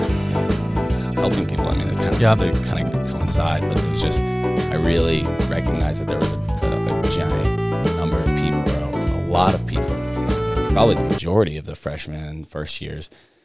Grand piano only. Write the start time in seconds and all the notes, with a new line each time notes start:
0.09 G2
0.35 B3 E4 G4 A4
0.76 B3 E4 G4 A4
1.17 B3 E4 G4 B4
1.58 B3 E4 G4 A4
1.72 G2
1.99 B3 E4 G4 B4
2.39 B3 E4 G4 B4
2.80 G4 E5
2.94 F#4 D5
3.20 A4
3.35 G2
3.61 D4 F#4 G4 B4
4.01 D4 F#4 G4 B4
4.43 D4 F#4 G4 B4
4.84 D4 F#4 G4 D5
4.98 E3
5.25 D4 E4 G#4 B4
5.66 D4 E4 G#4 B4
6.07 D4 E4 G#4 B4
6.22 D5 B5
6.49 B4 G#5
6.63 A2
6.90 C#4 E4 G4 A4
7.31 C#4 E4 G4 B4
7.72 C#4 E4 G4 B4
8.12 C#4 E4 G4 B4
8.26 D3
8.52 C4 D4 F#4 A4
8.93 C4 D4 F#4 A4
9.34 C#4 E4 F#4 A#4
9.75 C#4 E4 F#4 G#4
9.90 B2
10.16 B3 D4 F#4 A4
10.56 B3 D4 F#4 A4
10.71 D3
10.96 C4 D4 E4 G4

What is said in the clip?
you know, helping people. I mean, it kind of yeah. they kind of coincide, but it was just I really recognized that there was a, a, a giant number of people, or a, a, lot of people, probably the majority of the freshmen and first years,